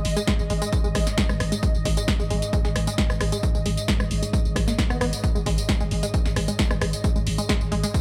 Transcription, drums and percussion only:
0.05 open hi-hat
0.17 closed hi-hat, tambourine
0.27 kick, snare, closed hi-hat, tambourine
0.39 tambourine
0.50 open hi-hat
0.62 closed hi-hat, tambourine
0.73 kick, closed hi-hat, tambourine
0.84 tambourine
0.95 kick, cross-stick, open hi-hat
1.07 snare, closed hi-hat, tambourine
1.18 kick, snare, closed hi-hat, tambourine
1.29 cross-stick, tambourine
1.40 cross-stick, open hi-hat
1.52 closed hi-hat, tambourine
1.63 kick, closed hi-hat, tambourine
1.75 tambourine
1.85 kick, open hi-hat
1.97 closed hi-hat, tambourine
2.08 kick, snare, closed hi-hat, tambourine
2.20 tambourine
2.30 open hi-hat
2.42 closed hi-hat, tambourine
2.53 kick, closed hi-hat, tambourine
2.65 snare, tambourine
2.76 cross-stick, open hi-hat
2.87 closed hi-hat, tambourine
2.98 kick, snare, closed hi-hat, tambourine
3.10 cross-stick, tambourine
3.21 cross-stick, open hi-hat
3.32 closed hi-hat, tambourine
3.43 kick, closed hi-hat, tambourine
3.55 tambourine
3.66 open hi-hat
3.77 closed hi-hat, tambourine
3.88 kick, snare, closed hi-hat, tambourine
4.00 cross-stick, tambourine
4.11 open hi-hat
4.23 closed hi-hat, tambourine
4.33 kick, closed hi-hat, tambourine
4.45 tambourine
4.56 kick, cross-stick, open hi-hat
4.68 snare, closed hi-hat, tambourine
4.78 kick, snare, closed hi-hat, tambourine
4.90 cross-stick, tambourine
5.01 cross-stick, open hi-hat
5.13 closed hi-hat, tambourine
5.24 kick, closed hi-hat, tambourine
5.35 tambourine
5.46 kick, open hi-hat
5.58 closed hi-hat, tambourine
5.69 kick, snare, closed hi-hat, tambourine
5.80 tambourine
5.91 open hi-hat
6.03 closed hi-hat, tambourine
6.14 kick, closed hi-hat, tambourine
6.26 snare, tambourine
6.36 cross-stick, open hi-hat
6.48 closed hi-hat, tambourine
6.59 kick, snare, closed hi-hat, tambourine
6.71 cross-stick, tambourine
6.81 cross-stick, open hi-hat
6.93 closed hi-hat, tambourine
7.04 kick, closed hi-hat, tambourine
7.16 tambourine
7.27 open hi-hat
7.38 closed hi-hat, tambourine
7.49 kick, snare, closed hi-hat, tambourine
7.61 tambourine
7.72 open hi-hat
7.83 closed hi-hat, tambourine
7.94 kick, closed hi-hat, tambourine

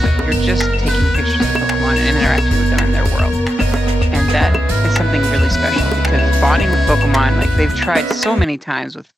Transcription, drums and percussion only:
0.06 kick, shaker
0.19 high bongo
0.32 open hi-hat, claves, shaker
0.48 shaker
0.61 finger snap, shaker
0.74 claves
0.86 open hi-hat, high bongo, shaker
1.01 kick, shaker
1.14 claves, shaker
1.30 shaker
1.42 open hi-hat, shaker
1.55 high bongo, claves, shaker
1.69 finger snap, shaker
1.96 open hi-hat, claves, shaker
2.11 shaker
2.25 shaker
2.38 high bongo, claves, shaker
2.51 open hi-hat, shaker
2.65 shaker
2.78 finger snap, claves, shaker
2.93 shaker
3.05 kick, open hi-hat, high bongo, shaker
3.19 kick, claves, shaker
3.33 shaker
3.47 finger snap, shaker
3.60 open hi-hat, claves, shaker
3.74 high bongo, shaker
3.87 cross-stick, shaker
4.01 kick, cross-stick, claves
4.14 kick, open hi-hat, shaker
4.28 cross-stick, shaker
4.42 kick, shaker
4.54 high bongo, claves
4.69 open hi-hat, shaker
4.84 shaker
4.96 finger snap, claves, shaker
5.23 open hi-hat, high bongo, shaker
5.38 kick, claves, shaker
5.52 shaker
5.65 shaker
5.78 open hi-hat, claves, shaker
5.91 high bongo, shaker
6.05 finger snap, shaker
6.19 claves
6.33 open hi-hat, shaker
6.47 shaker
6.60 claves, shaker
6.73 high bongo
6.87 open hi-hat, shaker
7.01 claves, shaker
7.14 finger snap, shaker
7.42 kick, open hi-hat, high bongo, claves, shaker
7.56 kick, shaker
7.69 shaker
7.82 finger snap, claves, shaker
7.95 open hi-hat, shaker
8.10 high bongo, shaker
8.23 finger snap, claves, shaker
8.38 kick

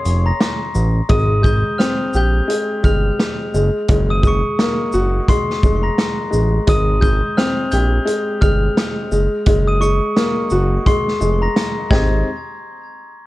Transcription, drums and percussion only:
0.05 closed hi-hat, shaker
0.40 cross-stick, snare, closed hi-hat
0.75 shaker
1.09 kick, closed hi-hat
1.44 kick, shaker
1.80 cross-stick, snare, closed hi-hat
2.13 shaker
2.49 closed hi-hat
2.84 kick, shaker
3.19 cross-stick, snare, closed hi-hat
3.54 shaker
3.88 kick, closed hi-hat
4.23 kick, shaker
4.59 cross-stick, snare, closed hi-hat
4.92 shaker
5.28 kick, closed hi-hat
5.50 snare
5.63 kick, shaker
5.98 cross-stick, snare, closed hi-hat
6.33 shaker
6.67 kick, closed hi-hat
7.02 kick, shaker
7.38 cross-stick, snare, closed hi-hat
7.71 closed hi-hat, shaker
8.07 closed hi-hat
8.42 kick, shaker
8.77 cross-stick, snare, closed hi-hat
9.12 shaker
9.46 kick, closed hi-hat
9.82 shaker
10.17 cross-stick, snare, closed hi-hat
10.50 shaker
10.86 kick, closed hi-hat
11.08 snare
11.21 shaker
11.56 cross-stick, snare, closed hi-hat
11.91 kick, snare

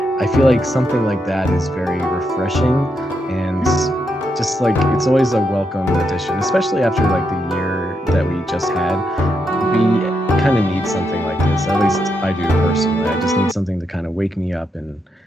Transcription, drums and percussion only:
0.07 tombak ka
0.34 frame drum, tombak dum
0.76 tombak ka
0.89 tombak tek, frame drum
1.17 tombak ka
1.45 tombak dum, frame drum
1.72 tombak ka
2.00 tombak tek, frame drum
2.28 tombak ka
2.54 frame drum, tombak dum
3.10 tombak tek, frame drum
3.26 tombak ka
3.66 tombak dum, frame drum
3.93 tombak ka
4.21 tombak tek, frame drum
4.49 tombak ka
4.75 frame drum, tombak dum
5.31 tombak tek, frame drum
5.46 tombak ka
5.87 frame drum, tombak dum
6.16 tombak ka
6.42 tombak tek, frame drum
6.70 tombak ka
6.98 frame drum, tombak dum
7.52 tombak tek, frame drum
7.67 tombak ka
8.08 frame drum, tombak dum
8.50 tombak ka
8.63 tombak tek, frame drum
9.18 tombak dum, frame drum
9.32 tombak ka
9.46 tombak ka
9.74 tombak tek, frame drum
9.88 tombak ka
10.02 tombak ka
10.29 frame drum, tombak dum
10.57 tombak ka
10.84 tombak tek, frame drum
11.39 tombak dum, frame drum
11.82 tombak ka
11.95 tombak tek, frame drum
12.49 tombak dum, frame drum
12.77 tombak ka
13.05 tombak tek, frame drum

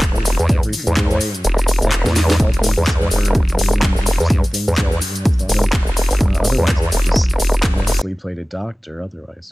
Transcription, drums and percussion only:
0.02 kick, clap, closed hi-hat, shaker
0.16 shaker
0.26 open hi-hat, shaker
0.39 closed hi-hat, shaker
0.49 kick, closed hi-hat, shaker
0.63 closed hi-hat, shaker
0.73 open hi-hat, shaker
0.87 closed hi-hat, shaker
0.97 kick, clap, closed hi-hat, shaker
1.11 closed hi-hat, shaker
1.21 open hi-hat, shaker
1.35 closed hi-hat, shaker
1.45 closed hi-hat, shaker
1.58 closed hi-hat, shaker
1.68 open hi-hat, shaker
1.82 closed hi-hat, shaker
1.92 clap, closed hi-hat, shaker
2.06 snare, shaker
2.16 snare, open hi-hat, shaker
2.30 snare, open hi-hat, shaker
2.40 kick, closed hi-hat, shaker
2.54 closed hi-hat, shaker
2.64 open hi-hat, shaker
2.77 shaker
2.87 kick, clap, closed hi-hat, shaker
3.01 shaker
3.11 open hi-hat, shaker
3.25 closed hi-hat, shaker
3.35 kick, closed hi-hat, shaker
3.49 closed hi-hat, shaker
3.59 open hi-hat, shaker
3.73 closed hi-hat, shaker
3.83 kick, clap, closed hi-hat, shaker
3.96 shaker
4.06 open hi-hat, shaker
4.20 closed hi-hat, shaker
4.30 kick, closed hi-hat, shaker
4.44 closed hi-hat, shaker
4.54 open hi-hat, shaker
4.68 shaker
4.78 kick, clap, closed hi-hat, shaker
4.92 shaker
5.02 open hi-hat, shaker
5.16 closed hi-hat, shaker
5.25 kick, closed hi-hat, shaker
5.39 closed hi-hat, shaker
5.49 open hi-hat, shaker
5.63 closed hi-hat, shaker
5.73 kick, clap, closed hi-hat, shaker
5.87 shaker
5.97 open hi-hat, shaker
6.11 open hi-hat, shaker
6.21 kick, closed hi-hat, shaker
6.35 closed hi-hat, shaker
6.45 open hi-hat, shaker
6.58 shaker
6.68 kick, clap, closed hi-hat, shaker
6.82 shaker
6.92 open hi-hat, shaker
7.06 closed hi-hat, shaker
7.16 kick, closed hi-hat, shaker
7.30 closed hi-hat, shaker
7.40 open hi-hat, shaker
7.54 closed hi-hat, shaker
7.64 kick, clap, closed hi-hat, shaker
7.77 shaker
7.87 open hi-hat, shaker

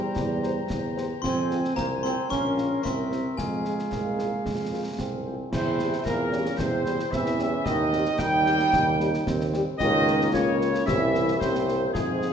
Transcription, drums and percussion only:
0.16 concert bass drum, snare
0.44 snare
0.70 concert bass drum, snare
0.98 snare
1.24 concert bass drum, snare, crash
1.51 snare
1.64 snare
1.77 concert bass drum, snare
2.05 snare
2.31 concert bass drum, snare
2.58 snare
2.85 concert bass drum, snare
3.12 snare
3.38 concert bass drum, snare
3.65 snare
3.79 snare
3.92 concert bass drum, snare
4.19 snare
4.46 concert bass drum, snare
4.99 concert bass drum, snare
5.53 concert bass drum, snare, crash
5.79 snare
5.93 snare
6.06 concert bass drum, snare
6.32 snare
6.46 snare
6.59 concert bass drum, snare
6.86 snare
6.99 snare
7.13 concert bass drum, snare
7.26 snare
7.39 snare
7.66 concert bass drum, snare
7.93 snare
8.06 snare
8.19 concert bass drum, snare
8.46 snare
8.59 snare
8.73 concert bass drum, snare
9.00 snare
9.14 snare
9.27 concert bass drum, snare
9.41 snare
9.54 snare
9.80 concert bass drum, snare, crash
10.08 snare
10.21 snare
10.34 concert bass drum, snare
10.61 snare
10.75 snare
10.88 concert bass drum, snare
11.15 snare
11.28 snare
11.41 concert bass drum, snare
11.55 snare
11.68 snare
11.95 concert bass drum, snare
12.22 snare

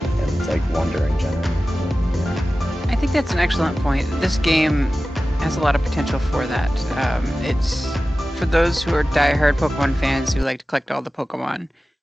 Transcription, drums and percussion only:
0.05 kick, closed hi-hat, crash, shaker
0.16 closed hi-hat, shaker
0.28 cross-stick, open hi-hat, shaker
0.40 closed hi-hat, shaker
0.51 kick, clap, closed hi-hat, shaker
0.63 closed hi-hat, shaker
0.74 open hi-hat, shaker
0.86 closed hi-hat, shaker
0.98 kick, closed hi-hat, shaker
1.09 closed hi-hat, shaker
1.21 open hi-hat, shaker
1.33 cross-stick, closed hi-hat, shaker
1.44 kick, clap, closed hi-hat, shaker
1.56 closed hi-hat, shaker
1.67 open hi-hat, shaker
1.79 closed hi-hat, shaker
1.91 kick, closed hi-hat, shaker
2.02 closed hi-hat, shaker
2.14 cross-stick, open hi-hat, shaker
2.26 closed hi-hat, shaker
2.37 kick, clap, closed hi-hat, shaker
2.49 closed hi-hat, shaker
2.60 open hi-hat, shaker
2.72 closed hi-hat, shaker
2.84 kick, closed hi-hat, shaker
2.95 closed hi-hat, shaker
3.07 open hi-hat, shaker
3.19 cross-stick, closed hi-hat, shaker
3.30 kick, clap, closed hi-hat, shaker
3.42 closed hi-hat, shaker
3.54 open hi-hat, shaker
3.65 closed hi-hat, shaker
3.77 kick, closed hi-hat, shaker
3.88 closed hi-hat, shaker
4.00 cross-stick, open hi-hat, shaker
4.12 closed hi-hat, shaker
4.23 kick, clap, closed hi-hat, shaker
4.35 closed hi-hat, shaker
4.47 open hi-hat, shaker
4.58 closed hi-hat, shaker
4.70 kick, closed hi-hat, shaker
4.81 closed hi-hat, shaker
4.93 open hi-hat, shaker
5.05 cross-stick, closed hi-hat, shaker
5.16 kick, clap, closed hi-hat, shaker
5.28 closed hi-hat, shaker
5.40 open hi-hat, shaker
5.51 closed hi-hat, shaker
5.63 kick, closed hi-hat, shaker
5.74 closed hi-hat, shaker
5.86 cross-stick, open hi-hat, shaker
5.98 closed hi-hat, shaker
6.09 kick, clap, closed hi-hat, shaker
6.21 closed hi-hat, shaker
6.33 open hi-hat, shaker
6.44 closed hi-hat, shaker
6.56 kick, closed hi-hat, shaker
6.68 open hi-hat, shaker
6.79 open hi-hat, shaker
6.91 cross-stick, closed hi-hat, shaker
7.02 kick, clap, closed hi-hat, shaker
7.14 closed hi-hat, shaker
7.26 open hi-hat, shaker
7.37 closed hi-hat, shaker
7.49 kick, closed hi-hat, shaker
7.60 closed hi-hat, shaker
7.72 cross-stick, open hi-hat, shaker
7.84 closed hi-hat, shaker
7.95 kick, clap, closed hi-hat, shaker
8.07 closed hi-hat, shaker
8.19 open hi-hat, shaker
8.30 closed hi-hat, shaker
8.42 kick, closed hi-hat, shaker
8.54 closed hi-hat, shaker
8.65 open hi-hat, shaker
8.77 cross-stick, closed hi-hat, shaker
8.88 kick, clap, shaker
9.00 closed hi-hat, shaker
9.12 open hi-hat, shaker
9.23 closed hi-hat, shaker
9.35 kick, closed hi-hat, shaker
9.47 closed hi-hat, shaker
9.58 cross-stick, open hi-hat, shaker
9.70 closed hi-hat, shaker
9.81 kick, clap, closed hi-hat, shaker
9.93 closed hi-hat, shaker
10.05 open hi-hat, shaker
10.16 closed hi-hat, shaker
10.28 kick, closed hi-hat, shaker
10.40 closed hi-hat

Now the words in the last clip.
and like wonder in general. But yeah, I think that's an excellent point. This game has a lot of potential for that. Um, it's for those who are diehard Pokemon fans who like to collect all the Pokemon